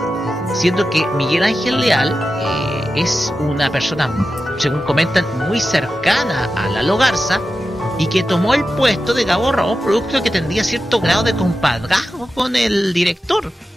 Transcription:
0.00 0.23 A2 medium
0.00 0.03 E3 soft
0.00 0.23 E3 soft
0.00 0.11 A3 soft
0.00 0.31 C#4 medium
0.00 0.28 A4 soft
0.00 0.26 B4 medium
0.00 0.30 C#5 medium
0.00 0.30 E5 medium
0.00 0.28 F#5 medium
0.00 0.27 A5 medium
0.00 0.26 B5 medium
0.00 0.31 C#6 medium
0.00 0.31 E6 medium
0.00 0.31 F#6 medium
0.15 0.28 A3 soft
0.24 1.68 A2 medium
0.24 0.52 A5 medium
0.28 0.51 A4 medium
0.28 0.51 F#5 medium
0.41 0.60 F#3 soft
0.49 0.71 F#4 medium
0.49 0.74 B4 medium
0.49 0.75 B5 medium
0.65 0.84 A4 soft
0.74 0.96 F#4 medium
0.74 0.99 C#5 medium
0.74 1.00 C#6 medium
0.88 1.08 A4 medium
0.99 1.21 F#4 medium
0.99 1.69 D5 medium
0.99 1.69 A5 medium
0.99 1.73 D6 medium
1.14 1.33 A4 medium
1.27 1.46 F#4 medium
1.40 1.58 A3 soft
1.50 1.69 F#3 soft
1.63 1.74 A3 soft
1.72 2.46 A2 medium
1.72 1.96 E5 medium
1.72 1.96 C#6 medium
1.72 1.97 E6 medium
1.86 2.05 E3 soft
1.97 2.18 C#4 medium
1.97 2.21 F#5 medium
1.97 2.22 F#6 loud
2.11 2.30 A4 medium
2.21 2.43 C#4 medium
2.21 2.46 E5 medium
2.21 2.47 E6 loud
2.36 2.48 C#5 medium
2.45 3.25 D2 medium
2.45 2.96 D5 medium
2.45 2.96 A5 medium
2.45 2.99 D6 medium
2.61 2.82 A2 soft
2.73 2.95 A3 medium
2.87 3.08 A4 soft
2.98 3.22 F#4 soft
2.98 3.25 B4 soft
2.98 3.26 B5 medium
3.14 3.27 A4 soft
3.25 4.05 E2 medium
3.25 4.03 C#5 soft
3.25 4.03 A5 soft
3.25 4.06 C#6 medium
3.42 3.62 C#3 soft
3.54 3.75 A3 soft
3.67 3.88 A4 soft
3.82 4.02 E4 soft
3.95 4.08 A4 soft
4.06 4.85 E2 soft
4.06 4.20 E6 medium
4.20 4.42 B2 soft
4.20 4.33 D6 medium
4.32 4.55 B3 soft
4.32 4.46 E6 medium
4.46 4.69 G#4 soft
4.46 4.60 F#6 medium
4.60 4.83 E4 soft
4.60 4.73 E6 medium
4.75 4.88 B4 soft
4.75 4.87 D6 medium
4.86 6.36 A2 medium
4.86 5.35 C#5 medium
4.86 5.35 A5 medium
4.86 5.38 C#6 medium
5.03 5.22 E3 soft
5.16 5.35 A4 soft
5.29 5.47 E4 soft
5.40 5.60 A4 soft
5.40 5.64 F#5 medium
5.40 5.64 F#6 medium
5.54 5.73 E4 soft
5.64 5.86 A4 soft
5.64 5.89 E5 soft
5.64 5.87 C#6 soft
5.64 5.89 E6 medium
5.80 5.98 E4 soft
5.89 6.10 A4 soft
5.89 6.13 C#5 medium
5.89 6.14 C#6 medium
6.05 6.23 A3 soft
6.16 6.36 E3 soft
6.16 6.39 B4 medium
6.16 6.40 B5 medium
6.31 6.41 A3 soft
6.38 7.80 A2 soft
6.38 6.62 A4 medium
6.38 6.62 F#5 soft
6.38 6.63 A5 medium
6.53 6.72 F#3 soft
6.63 6.83 A4 soft
6.63 6.86 B4 medium
6.63 6.87 B5 medium
6.76 6.94 F#4 soft
6.86 7.06 A4 soft
6.86 7.09 C#5 medium
6.86 7.10 C#6 medium
7.00 7.18 F#4 soft
7.10 7.31 A4 soft
7.10 7.79 D5 medium
7.10 7.79 A5 medium
7.10 7.83 D6 medium
7.25 7.43 F#4 soft
7.35 7.54 A4 medium
7.47 7.66 A3 soft
7.59 7.78 F#3 soft
7.71 7.83 A3 soft
7.80 8.54 A2 medium
7.80 8.28 C#5 medium
7.80 8.28 A5 medium
7.80 8.31 C#6 medium
7.94 8.14 E3 soft
8.06 8.27 A4 soft
8.18 8.39 E4 soft
8.28 8.51 A4 soft
8.28 8.54 E5 medium
8.28 8.55 E6 medium
8.43 8.56 E4 soft
8.53 9.29 D2 medium
8.53 9.26 D5 medium
8.53 9.26 B5 medium
8.53 9.30 D6 medium
8.68 8.88 D3 soft
8.80 9.01 B3 soft
8.93 9.14 F#4 soft
9.05 9.26 B3 soft
9.17 9.31 B4 soft
9.28 10.11 E2 medium
9.28 9.55 C#5 medium
9.28 9.55 A5 medium
9.28 9.56 C#6 medium
9.44 9.66 E3 soft
9.55 9.80 C#4 soft
9.55 9.83 B4 medium
9.55 9.84 B5 medium
9.72 9.94 E4 soft
9.83 10.08 C#4 soft
9.83 10.11 A4 soft
9.83 10.12 A5 medium
10.00 10.14 A3 soft
10.13 11.00 E2 soft
10.13 10.99 G#4 soft
10.13 10.99 E5 soft
10.13 11.03 G#5 medium
10.30 10.54 B2 soft
10.44 10.68 D4 soft
10.59 10.84 E4 soft
10.75 10.98 D4 soft
10.91 11.04 B3 soft
11.01 11.33 A1 medium
11.01 11.33 E2 medium
11.01 11.33 E3 medium
11.01 11.33 A3 medium
11.01 11.33 C#4 medium
11.01 11.33 E4 medium
11.01 11.32 A5 soft

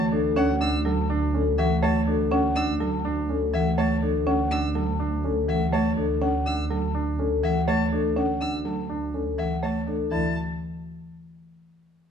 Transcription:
0.00 9.98 D2 medium
0.00 0.19 A3 medium
0.00 0.19 C#5 medium
0.12 0.44 D4 medium
0.12 0.44 A4 medium
0.36 0.68 C#4 medium
0.36 0.68 C#5 medium
0.36 0.68 F#5 medium
0.36 0.54 F#5 medium
0.61 0.92 D4 medium
0.61 0.79 E6 medium
0.85 1.17 F#3 medium
0.85 1.17 A4 medium
0.85 1.17 A5 medium
1.10 1.41 D4 medium
1.34 1.65 C#4 medium
1.34 1.66 A4 medium
1.58 1.90 E3 medium
1.58 1.90 F#4 medium
1.58 1.76 E5 medium
1.58 1.90 F#5 medium
1.83 2.14 A3 medium
1.83 2.14 C#5 medium
1.83 2.01 A5 medium
2.07 2.39 D4 medium
2.07 2.39 A4 medium
2.31 2.63 C#4 medium
2.31 2.63 C#5 medium
2.31 2.63 F#5 medium
2.56 2.87 D4 medium
2.56 2.74 E6 medium
2.80 3.12 F#3 medium
2.80 3.12 A4 medium
2.80 3.12 A5 medium
3.05 3.36 D4 medium
3.29 3.61 C#4 medium
3.29 3.61 A4 medium
3.53 3.85 E3 medium
3.53 3.72 E5 medium
3.53 3.85 F#5 medium
3.78 4.09 A3 medium
3.78 4.09 C#5 medium
3.78 3.96 A5 medium
4.02 4.34 D4 medium
4.02 4.34 A4 medium
4.26 4.58 C#4 medium
4.26 4.58 C#5 medium
4.26 4.58 F#5 medium
4.51 4.83 D4 medium
4.51 4.69 E6 medium
4.75 5.07 F#3 medium
4.75 5.07 A4 medium
4.75 5.07 A5 medium
5.00 5.31 D4 medium
5.24 5.56 C#4 medium
5.24 5.56 A4 medium
5.48 5.80 E3 medium
5.48 5.67 E5 medium
5.48 5.80 F#5 medium
5.73 6.04 A3 medium
5.73 6.04 C#5 medium
5.73 5.91 A5 medium
5.97 6.29 D4 medium
5.97 6.29 A4 medium
6.21 6.53 C#4 medium
6.21 6.53 C#5 medium
6.21 6.53 F#5 medium
6.46 6.78 D4 medium
6.46 6.64 E6 medium
6.70 7.02 F#3 medium
6.70 7.02 A4 medium
6.70 7.02 A5 medium
6.94 7.26 D4 medium
7.19 7.51 C#4 medium
7.19 7.51 A4 medium
7.43 7.75 E3 medium
7.43 7.62 E5 medium
7.43 7.75 F#5 medium
7.68 7.99 A3 medium
7.68 7.99 C#5 medium
7.68 7.86 A5 medium
7.92 8.24 D4 medium
7.92 8.24 A4 medium
8.16 8.48 C#4 medium
8.16 8.48 C#5 medium
8.16 8.48 F#5 medium
8.41 8.73 D4 medium
8.41 8.59 E6 medium
8.65 8.97 F#3 medium
8.65 8.97 A4 medium
8.65 8.97 A5 soft
8.89 9.21 D4 medium
9.14 9.46 C#4 medium
9.14 9.46 A4 medium
9.38 9.70 E3 medium
9.38 9.57 E5 medium
9.38 9.70 F#5 soft
9.63 9.95 A3 medium
9.63 9.95 C#5 medium
9.63 9.81 A5 medium
9.87 10.19 D4 medium
9.87 10.19 A4 medium
10.11 10.34 D2 medium
10.11 10.34 E3 medium
10.11 10.34 E4 medium
10.11 10.34 D5 medium
10.11 10.34 A5 medium

